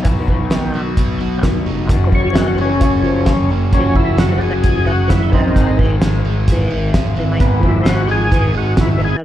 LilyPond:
<<
  \new Staff \with { instrumentName = "Tonewheel organ" } { \time 4/4 \key ges \major \tempo 4 = 131 r1 | r8 des''8 ges'8 <c' des'>8 des'4 <c' des'>8 r8 | des'8 fes'8 ges'8 <g' aes'>4 ges'8 fes'8 <c' ees'>8~ | <c' ees'>8 r2. r8 |
ces'8 fes'8 ges'8 <g' aes'>4 ges'8 fes'8 aes'8 | }
  \new Staff \with { instrumentName = "Overdriven electric guitar" } { \time 4/4 \key ges \major <ces ces' ees' ges' ces''>4 ces'8 ges'8 ces''8 ges'8 ces'8 ees'8 | ges,4 ges8 des'8 ges'8 des'8 ges8 bes8 | ges,4 ges8 des'8 ges'8 des'8 ges8 bes8 | aes,4 aes8 ees'8 aes'8 ees'8 aes8 c'8 |
aes,4 aes8 ees'8 aes'8 ees'8 aes8 c'8 | }
  \new Staff \with { instrumentName = "Overdriven electric guitar" } { \time 4/4 \key ges \major <ces ges ces' ees' ges' ces''>1 | <ges, des ges bes des' ges'>1 | <ges, des ges bes des' ges'>1 | <aes, ees aes c' ees' aes'>1 |
<aes, ees aes c' ees' aes'>1 | }
  \new Staff \with { instrumentName = "Picked electric bass" } { \clef bass \time 4/4 \key ges \major ces,8 ces,8 ces,8 ces,8 ces,8 ces,8 ces,8 f,,8 | ges,,8 ges,,8 ges,,8 ges,,8 ges,,8 ges,,8 ges,,8 ges,,8 | ges,,8 ges,,8 ges,,8 ges,,8 ges,,8 ges,,8 ges,,8 bes,,8 | aes,,8 aes,,8 aes,,8 aes,,8 aes,,8 aes,,8 aes,,8 aes,,8 |
aes,,8 aes,,8 aes,,8 aes,,8 aes,,8 aes,,8 aes,,8 aes,,8 | }
  \new DrumStaff \with { instrumentName = "Drums" } \drummode { \time 4/4 <hh bd>8 bd8 <hh sn>4 <hh bd>4 <hh bd sn>4 | <hh bd>8 bd8 <hh sn>4 <hh bd>4 <hh bd sn>4 | <hh bd>8 bd8 <hh sn>4 <hh bd>4 <hh bd sn>8 bd8 | <hh bd>8 bd8 <hh sn>4 <hh bd>4 <hh bd sn>4 |
<hh bd>8 bd8 <hh sn>4 <hh bd>4 <hh bd sn>4 | }
>>